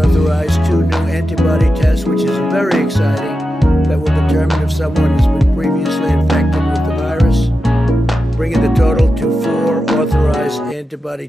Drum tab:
CC |x---------------|----------------|----------------|
HH |xxxxxxxxxxxxxxxx|xxxxxxxxxxxxxxxx|xxxxxxxxxxxxxxxx|
CP |----x-------x---|----x-------xx--|----x-------x---|
BD |o------oo-------|o------oo-------|o------oo-------|